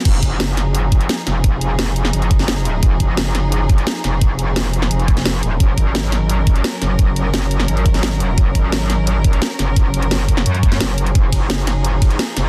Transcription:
<<
  \new Staff \with { instrumentName = "String section" } { \time 4/4 \key f \phrygian \tempo 4 = 173 <f ees' aes'>1~ | <f ees' aes'>1~ | <f ees' aes'>1~ | <f ees' aes'>1 |
<ges des' bes'>1~ | <ges des' bes'>1~ | <ges des' bes'>1~ | <ges des' bes'>1 |
<f ees' aes'>1 | }
  \new Staff \with { instrumentName = "Wobble bass" } { \clef bass \time 4/4 \key f \phrygian f,,8 ges,,2~ ges,,8 r8 f,,8~ | f,,2 ges,,2 | f,,8 ges,,2~ ges,,8 r8 f,,8~ | f,,2 f,,4. ees,,8 |
ges,,8 aes,,2~ aes,,8 r8 ges,,8~ | ges,,2 aes,,2 | ges,,8 aes,,2~ aes,,8 r8 ges,,8~ | ges,,2 ges,4 ges,,4 |
f,,8 ges,,2~ ges,,8 r8 f,,8 | }
  \new DrumStaff \with { instrumentName = "Drums" } \drummode { \time 4/4 <cymc hh bd>8 <hh bd>8 <hh sn>8 <hh sn>8 hh8 <hh bd>16 hh16 <hh sn>8 <hh sn>8 | <hh bd>8 hh8 <hh sn>8 hh16 sn16 hh16 hh16 <hh bd>16 <hh sn>16 <hh sn>8 hh8 | <hh bd>8 <hh bd>8 <hh sn>8 <hh sn>8 hh8 <hh bd>16 hh16 <hh sn>8 <hh sn>8 | <hh bd>8 hh8 <hh sn>8 hh16 sn16 hh16 hh16 <hh bd>16 <hh sn>16 <hh sn>8 hh8 |
<hh bd>8 <hh bd>8 <hh sn>8 <hh sn>8 hh8 <hh bd>16 hh16 <hh sn>8 <hh sn>8 | <hh bd>8 hh8 <hh sn>8 hh16 sn16 hh16 hh16 <hh bd>16 <hh sn>16 <hh sn>8 hh8 | <hh bd>8 <hh bd>8 <hh sn>8 <hh sn>8 hh8 <hh bd>16 hh16 <hh sn>8 <hh sn>8 | <hh bd>8 hh16 hh16 <hh sn>8 <hh bd>16 sn16 hh16 hh16 <hh bd>16 <hh sn>16 <hh sn>8 hh16 hh16 |
<hh bd>8 <hh bd cymr>8 <hh sn>8 <hh cymr sn>8 hh8 <hh bd cymr>16 hh16 <hh sn>8 <hh cymr sn>8 | }
>>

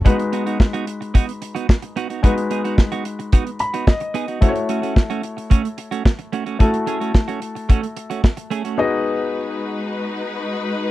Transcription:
<<
  \new Staff \with { instrumentName = "Grand piano" } { \time 4/4 \key gis \phrygian \tempo 4 = 110 << { r1 | r2 r8 b''8 dis''4 | r1 | r1 |
r1 | } \\ { <gis dis' fis' b'>1 | <gis dis' fis' b'>1 | <a e' fis' bis' cis''>1 | <a e' fis' a'>1 |
<b dis' fis' gis' dis''>1 | } >> }
  \new Staff \with { instrumentName = "String section" } { \time 4/4 \key gis \phrygian r1 | r1 | r1 | r1 |
<gis dis' fis' b'>1 | }
  \new Staff \with { instrumentName = "Clean electric guitar" } { \time 4/4 \key gis \phrygian <b dis' fis'>16 r16 <b dis' fis'>16 <b dis' fis'>16 r16 <b dis' fis'>16 r8 <b dis' fis'>16 r8 <b dis' fis'>16 r8 <b dis' fis'>16 <b dis' fis'>16 | <b dis' fis'>16 r16 <b dis' gis'>16 <b dis' fis'>16 r16 <b dis' fis'>16 r8 <b dis' fis'>16 r8 <b dis' fis'>16 r8 <b dis' gis'>16 <b dis' fis'>16 | <a cis' fis'>16 r16 <a cis' fis'>16 <a cis' fis'>16 r16 <a cis' fis'>16 r8 <a cis' fis'>16 r8 <a cis' fis'>16 r8 <a cis' fis'>16 <a cis' fis'>16 | <a cis' fis'>16 r16 <a cis' gis'>16 <a cis' fis'>16 r16 <a cis' fis'>16 r8 <a cis' fis'>16 r8 <a cis' fis'>16 r8 <a cis' gis'>16 <a cis' fis'>16 |
r1 | }
  \new DrumStaff \with { instrumentName = "Drums" } \drummode { \time 4/4 <hh bd>16 hh16 hh16 hh16 <bd sn>16 hh16 hh16 hh16 <hh bd>16 hh16 hh16 hh16 <bd sn>16 hh16 hh16 hh16 | <hh bd>16 hh16 hh16 hh16 <bd sn>16 hh16 hh16 hh16 <hh bd>16 hh16 hh16 hh16 <bd sn>16 hh16 hh16 hh16 | <hh bd>16 hh16 hh16 hh16 <bd sn>16 hh16 hh16 hh16 <hh bd>16 hh16 hh16 hh16 <bd sn>16 hh16 hh16 hh16 | <hh bd>16 hh16 hh16 hh16 <bd sn>16 hh16 hh16 hh16 <hh bd>16 hh16 hh16 hh16 <bd sn>16 hh16 hh16 hh16 |
r4 r4 r4 r4 | }
>>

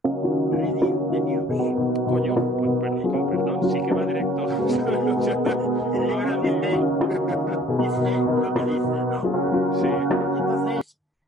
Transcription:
<<
  \new Staff \with { instrumentName = "Supersaw synth" } { \time 4/4 \key ees \minor \tempo 4 = 155 <des' ges' bes' ees'' f''>4. <des' ges' bes' ees'' f''>2 r8 | <b fis' ais' dis'' fis''>4. <b fis' ais' dis'' fis''>8 <b fis' ais' dis'' fis''>4. r8 | <des' ges' bes' f'' ges''>4. <des' ges' bes' f'' ges''>2~ <des' ges' bes' f'' ges''>8 | <ces' aes' bes' ees'' ges''>4. <ces' aes' bes' ees'' ges''>8 <ces' aes' bes' ees'' ges''>4 <ces' aes' bes' ees'' aes''>4 |
<des' ges' bes' ees'' f''>4. <des' ges' bes' ees'' f''>2 r8 | <b fis' ais' dis'' fis''>4. <b fis' ais' dis'' fis''>8 <b fis' ais' dis'' fis''>4. r8 | <des' ges' bes' f'' ges''>4. <des' ges' bes' f'' ges''>2~ <des' ges' bes' f'' ges''>8 | }
  \new Staff \with { instrumentName = "Felt piano" } { \time 4/4 \key ees \minor r8 <ees des' f' ges'>8. <ees des' f' ges'>16 r8 <ees des' f' ges'>16 r8 <ees des' f' ges'>8. r16 <b, b dis' aes'>16~ | <b, b dis' aes'>16 r16 <b, b dis' ais'>8. <b, b dis' ais'>16 r8 <b, b dis' ais'>16 r8 <b, b dis' ais'>8. r16 <ges des' f' aes'>16~ | <ges des' f' aes'>16 r16 <ges des' f' bes'>8. <ges des' f' bes'>16 r8 <ges des' f' bes'>16 r8 <ges des' bes'>4 <aes ges' bes' ces''>16~ | <aes ges' bes' ces''>16 r16 <aes ges' bes' ces''>8. <aes ges' bes' ces''>16 r8 <aes ges' bes' ces''>16 r16 <aes ges' bes' ces''>16 r8 <aes ges' bes' ces''>16 r8 |
r8 <ees des' f' ges'>8. <ees des' f' ges'>16 r8 <ees des' f' ges'>16 r8 <ees des' f' ges'>8. r16 <b, b dis' aes'>16~ | <b, b dis' aes'>16 r16 <b, b dis' ais'>8. <b, b dis' ais'>16 r8 <b, b dis' ais'>16 r8 <b, b dis' ais'>8. r16 <ges des' f' aes'>16~ | <ges des' f' aes'>16 r16 <ges des' f' bes'>8. <ges des' f' bes'>16 r8 <ges des' f' bes'>16 r8 <ges des' bes'>4 aes16 | }
  \new DrumStaff \with { instrumentName = "Drums" } \drummode { \time 4/4 r4 r4 sn16 sn8. r4 | r4 r4 sn4 r4 | r4 r4 sn16 sn8. r4 | r4 r4 sn4 r4 |
r4 r4 sn16 sn8. r4 | r4 r4 sn4 r4 | r4 r4 sn16 sn8. r4 | }
>>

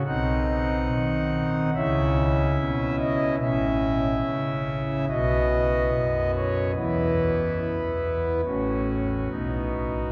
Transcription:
<<
  \new Staff \with { instrumentName = "Pipe organ" } { \time 4/4 \key b \mixolydian \tempo 4 = 71 << { fis''2 e''4. dis''8 | e''2 dis''4. cis''8 | b'2 fis'2 | } \\ { <c' dis'>2 <cis' e'>2 | <cis' e'>2 <b fis'>2 | <b e'>2 cis'4 <b dis'>4 | } >> }
  \new Staff \with { instrumentName = "Pipe organ" } { \clef bass \time 4/4 \key b \mixolydian <b,, b,>4 dis4 <cis, cis>4 b,4 | <a,, a,>4 cis4 <b,, b,>4 fis,4 | <e, e>4 e,4 <a,, a,>4 <b,, b,>4 | }
>>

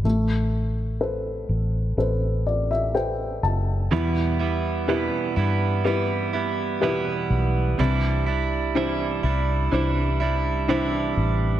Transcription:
<<
  \new Staff \with { instrumentName = "Upright piano" } { \time 4/4 \key e \minor \tempo 4 = 62 << { r2 r8 d''16 e''16 g''8 a''8 | r1 | r1 | } \\ { a4 <a' b' c''>4 <a' b' c''>4 <a' b' c''>4 | e4 <e' g' b'>4 <e' g' b'>4 <e' g' b'>4 | c4 <d' e' c''>4 <d' e' c''>4 <d' e' c''>4 | } >> }
  \new Staff \with { instrumentName = "Clean electric guitar" } { \clef bass \time 4/4 \key e \minor r1 | <e, b, e g b e'>8 <e g b e'>8 <e, b, e g b e'>8 <e g b e'>8 <e g b e'>8 <e g b e'>8 <e, b, e g b e'>4 | <c e g d' e'>8 <g d' e'>8 <c e g d' e'>8 <g d' e'>8 <e g d' e'>8 <g d' e'>8 <c e g d' e'>4 | }
  \new Staff \with { instrumentName = "Fingered electric bass" } { \clef bass \time 4/4 \key e \minor a,,4. a,,8 a,,4. fis,,8 | e,4~ e,16 r16 g,2 b,,8 | c,4. c,8 c,4. a,,8 | }
>>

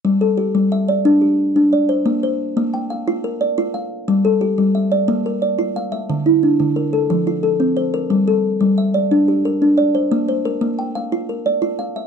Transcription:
<<
  \new Staff \with { instrumentName = "Kalimba" } { \time 12/8 \key g \dorian \tempo 4. = 119 r8 a'8 g'4 e''8 d''4 g'4. d''8 c''8~ | c''8 c''4. g''8 f''4 bes'8 d''4 f''4~ | f''8 a'8 g'4 e''8 d''4 bes'8 d''4 f''8 e''8~ | e''8 e'8 d'4 bes'8 a'4 f'8 a'4 c''8 bes'8~ |
bes'8 a'4. e''8 d''4 g'8 bes'4 d''8 c''8~ | c''8 c''8 bes'4 g''8 f''4 bes'8 d''4 f''8 e''8 | }
  \new Staff \with { instrumentName = "Kalimba" } { \time 12/8 \key g \dorian g4 r8 g4 r8 d'4 r8 d'4 r8 | bes4 r8 bes4 r8 f'4 r8 f'4 r8 | g4 r8 g4 r8 bes4 r8 f'4 r8 | d4 r8 d4 r8 f4 r8 c'4 r8 |
g4 r8 g4 r8 d'4 r8 d'4 r8 | bes4 r8 bes4 r8 f'4 r8 f'4 r8 | }
>>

